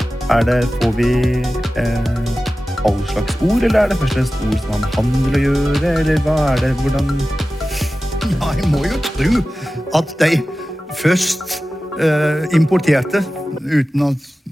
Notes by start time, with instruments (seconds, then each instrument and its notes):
Already playing: ambient pad F#4 C#5 F#5, synth drone B4
0.00 synth arpeggio sound F#4, analog synth lead B4, kick, clap, closed hi-hat
0.10 analog synth bass F#1, analog synth lead C#4, closed hi-hat
0.21 analog synth bass F#1, analog synth lead C#4, synth arpeggio sound F#5, open hi-hat
0.31 analog synth bass F#1, analog synth lead C#4, synth arpeggio sound F#4, closed hi-hat
0.41 synth arpeggio sound G4, analog synth lead B4, kick, closed hi-hat
0.52 analog synth bass F#1, analog synth lead C#4, synth arpeggio sound F#4, closed hi-hat, high woodblock
0.62 analog synth bass F#1, analog synth lead C#4, synth arpeggio sound F#4, open hi-hat
0.72 analog synth bass F#1, analog synth lead B4, closed hi-hat
0.82 analog synth lead C#4, synth arpeggio sound F#5, kick, clap, closed hi-hat
0.93 analog synth bass F#1, analog synth lead C#4, synth arpeggio sound F#4, closed hi-hat
1.03 analog synth bass F#1, synth arpeggio sound G4, analog synth lead C#5, open hi-hat, high woodblock
1.13 analog synth bass F#1, analog synth lead C#4, synth arpeggio sound F#4, closed hi-hat
1.23 synth arpeggio sound F#4, analog synth lead C#5, kick, closed hi-hat
1.34 analog synth bass F#1, analog synth lead F#4, closed hi-hat
1.44 analog synth bass F#1, analog synth lead F#4, synth arpeggio sound F#5, open hi-hat
1.54 analog synth bass F#1, analog synth lead F#4, synth arpeggio sound F#4, closed hi-hat
1.65 synth arpeggio sound G4, analog synth lead C#5, kick, clap, closed hi-hat, high woodblock
1.75 analog synth bass F#1, analog synth lead F#4, synth arpeggio sound F#4, closed hi-hat
1.85 analog synth bass F#1, synth arpeggio sound F#4, analog synth lead F#4, open hi-hat
1.95 analog synth bass F#1, analog synth lead F#4, closed hi-hat
2.06 analog synth lead E5, synth arpeggio sound F#5, kick, closed hi-hat
2.16 analog synth bass F#1, analog synth lead F#4, synth arpeggio sound F#4, closed hi-hat, high woodblock
2.26 analog synth bass F#1, analog synth lead F#4, synth arpeggio sound G4, open hi-hat
2.37 analog synth bass F#1, synth arpeggio sound F#4, analog synth lead F#5, closed hi-hat
2.47 analog synth lead F#4, synth arpeggio sound F#4, kick, clap, closed hi-hat
2.57 analog synth bass F#1, analog synth lead F#4, closed hi-hat
2.67 analog synth bass F#2, synth arpeggio sound F#5, analog synth lead G5, open hi-hat
2.78 analog synth bass F#1, analog synth lead F#4, synth arpeggio sound F#4, closed hi-hat, high woodblock
2.88 ambient pad G4, synth arpeggio sound G4, analog synth lead D5, kick, closed hi-hat, ride
2.96 analog synth bass G1, analog synth lead G4, ambient pad D5, closed hi-hat
3.08 analog synth bass G1, analog synth lead G4, synth arpeggio sound G5, ambient pad G5, open hi-hat, high woodblock
3.19 analog synth bass G1, analog synth lead G4, synth arpeggio sound G4, closed hi-hat
3.29 synth arpeggio sound A4, analog synth lead D5, kick, clap, closed hi-hat, ride
3.39 analog synth bass G1, synth arpeggio sound G4, analog synth lead G4, closed hi-hat
3.50 analog synth bass G1, analog synth lead G4, synth arpeggio sound G4, open hi-hat
3.60 analog synth bass G1, analog synth lead G4, closed hi-hat
3.70 analog synth lead D5, synth arpeggio sound G5, kick, closed hi-hat, ride, high woodblock
3.80 analog synth bass G1, synth arpeggio sound G4, analog synth lead G4, closed hi-hat
3.91 analog synth bass G1, analog synth lead G4, synth arpeggio sound A4, open hi-hat
4.01 analog synth bass G1, synth arpeggio sound G4, analog synth lead D5, closed hi-hat
4.11 synth arpeggio sound G4, analog synth lead G4, kick, clap, closed hi-hat, ride
4.21 analog synth bass G1, analog synth lead G4, closed hi-hat, high woodblock
4.32 analog synth bass G1, analog synth lead E5, synth arpeggio sound G5, open hi-hat
4.42 analog synth bass G1, synth arpeggio sound G4, analog synth lead G4, closed hi-hat
4.52 synth arpeggio sound A4, analog synth lead E5, kick, closed hi-hat, ride
4.62 analog synth bass G1, analog synth lead G4, synth arpeggio sound G4, closed hi-hat
4.73 analog synth bass G1, analog synth lead G4, synth arpeggio sound G4, open hi-hat
4.83 analog synth bass G1, analog synth lead G4, closed hi-hat, high woodblock
4.93 analog synth lead E5, synth arpeggio sound G5, kick, clap, closed hi-hat, ride
5.04 analog synth bass G1, analog synth lead G4, synth arpeggio sound G4, closed hi-hat
5.14 analog synth bass G1, analog synth lead G4, synth arpeggio sound A4, open hi-hat
5.24 analog synth bass G1, analog synth lead G4, synth arpeggio sound G4, closed hi-hat
5.34 synth arpeggio sound G4, analog synth lead E5, kick, closed hi-hat, ride, high woodblock
5.45 analog synth bass G1, analog synth lead G4, closed hi-hat
5.55 analog synth bass G1, analog synth lead G4, synth arpeggio sound G5, open hi-hat
5.65 analog synth bass G1, synth arpeggio sound G4, analog synth lead E5, closed hi-hat
5.76 analog synth lead G4, synth arpeggio sound A4, kick, clap, closed hi-hat, ride
5.86 analog synth bass G1, analog synth lead G4, synth arpeggio sound G4, closed hi-hat
5.96 analog synth bass G1, synth arpeggio sound G4, analog synth lead F#5, open hi-hat, high woodblock
6.06 analog synth bass G1, analog synth lead G4, closed hi-hat
6.17 analog synth lead D5, synth arpeggio sound G5, kick, closed hi-hat, ride
6.27 analog synth bass G1, synth arpeggio sound G4, analog synth lead G4, closed hi-hat
6.37 analog synth bass G1, analog synth lead G4, synth arpeggio sound A4, open hi-hat
6.47 analog synth bass G1, synth arpeggio sound G4, analog synth lead G4, closed hi-hat, high woodblock
6.58 synth arpeggio sound G4, analog synth lead D5, kick, clap, closed hi-hat, ride
6.68 analog synth bass G1, analog synth lead G4, closed hi-hat
6.78 analog synth bass G1, analog synth lead G4, synth arpeggio sound G5, open hi-hat
6.89 analog synth bass G1, synth arpeggio sound G4, analog synth lead G4, closed hi-hat
6.99 synth arpeggio sound A4, analog synth lead D5, kick, closed hi-hat, ride
7.09 analog synth bass G1, synth arpeggio sound G4, analog synth lead G4, closed hi-hat, high woodblock
7.19 analog synth bass G1, synth arpeggio sound G4, analog synth lead G4, open hi-hat
7.30 analog synth bass G1, analog synth lead D5, closed hi-hat
7.40 analog synth lead G4, synth arpeggio sound G5, kick, clap, closed hi-hat, ride
7.50 analog synth bass G1, synth arpeggio sound G4, analog synth lead G4, closed hi-hat
7.60 analog synth bass G1, synth arpeggio sound A4, analog synth lead E5, open hi-hat, high woodblock
7.71 analog synth bass G1, synth arpeggio sound G4, analog synth lead G4, closed hi-hat
7.81 synth arpeggio sound G4, analog synth lead D5, kick, closed hi-hat, ride
7.91 analog synth bass G1, analog synth lead G4, closed hi-hat
8.02 analog synth bass G1, analog synth lead G4, synth arpeggio sound G5, open hi-hat
8.12 analog synth bass G1, synth arpeggio sound G4, analog synth lead G4, closed hi-hat
8.22 synth arpeggio sound A4, analog synth lead D5, kick, clap, closed hi-hat, ride, high woodblock
8.32 analog synth bass G1, synth arpeggio sound G4, analog synth lead G4, closed hi-hat
8.43 analog synth bass G1, synth arpeggio sound G4, analog synth lead G4, open hi-hat
8.53 analog synth bass G1, analog synth lead G4, closed hi-hat
8.63 analog synth lead D5, synth arpeggio sound G5, kick, snare, closed hi-hat, ride
8.73 analog synth bass G1, synth arpeggio sound G4, analog synth lead G4, snare, closed hi-hat, high woodblock
8.84 analog synth bass G1, analog synth lead G4, synth arpeggio sound D5, open hi-hat
8.91 analog synth bass G1, synth arpeggio sound G4, analog synth lead B4, snare, closed hi-hat
9.04 synth arpeggio sound G4, analog synth lead G4, snare, clap, closed hi-hat, ride
9.15 analog synth bass G1, analog synth lead G4, synth arpeggio sound A4, snare, closed hi-hat
9.25 analog synth bass G1, analog synth lead A4, synth arpeggio sound B4, open hi-hat
9.32 analog synth bass G1, analog synth lead G4, synth arpeggio sound A4, snare, closed hi-hat, high woodblock
9.45 synth arpeggio sound F#4, ambient pad F#4, synth drone A4, analog synth lead C#5
9.56 analog synth lead F#4, ambient pad C#5
9.66 analog synth lead F#4, synth arpeggio sound F#5, high woodblock
9.76 synth arpeggio sound F#4, analog synth lead F#4, ambient pad F#5
9.86 synth arpeggio sound G4, analog synth lead C#5
9.97 synth arpeggio sound F#4, analog synth lead F#4
10.07 synth arpeggio sound F#4, analog synth lead F#4
10.17 analog synth lead F#4
10.28 analog synth lead C#5, synth arpeggio sound F#5, high woodblock
10.38 synth arpeggio sound F#4, analog synth lead F#4
10.48 analog synth lead F#4, synth arpeggio sound G4
10.58 synth arpeggio sound F#4, analog synth lead C#5
10.69 synth arpeggio sound F#4, analog synth lead F#4
10.79 analog synth lead F#4, high woodblock
10.89 analog synth lead D5, synth arpeggio sound F#5
10.99 synth arpeggio sound F#4, analog synth lead F#4
11.10 synth arpeggio sound G4, analog synth lead C#5
11.20 synth arpeggio sound F#4, analog synth lead F#4
11.30 synth arpeggio sound F#4, analog synth lead F#4
11.41 analog synth lead F#4, high woodblock
11.51 analog synth lead C#5, synth arpeggio sound F#5
11.61 analog synth lead F#4, synth arpeggio sound F#4
11.71 analog synth lead F#4, synth arpeggio sound G4
11.82 synth arpeggio sound F#4, analog synth lead F#4
11.92 synth arpeggio sound F#4, analog synth lead C#5, high woodblock
12.02 analog synth lead F#4
12.12 analog synth lead F#4, synth arpeggio sound F#5
12.23 synth arpeggio sound F#4, analog synth lead C#5
12.33 analog synth lead F#4, synth arpeggio sound G4
12.43 analog synth lead F#4, synth arpeggio sound F#4
12.54 synth arpeggio sound F#4, analog synth lead D5, high woodblock
12.64 analog synth lead F#4
12.74 analog synth lead B4, synth arpeggio sound F#5
12.84 analog synth lead C#4, synth arpeggio sound F#4
12.95 analog synth lead C#4, synth arpeggio sound G4
13.05 analog synth lead C#4, synth arpeggio sound F#4, high woodblock
13.15 synth arpeggio sound F#4, analog synth lead B4
13.26 analog synth lead C#4
13.36 analog synth lead C#4, synth arpeggio sound F#5
13.46 analog synth lead C#4, synth arpeggio sound F#4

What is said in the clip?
er det Får vi eh, all slags ord, eller er det først og fremst ord som har med handel å gjøre? Eller hva er det? Hvordan Ja, en må jo tro at de først eh, importerte, uten å,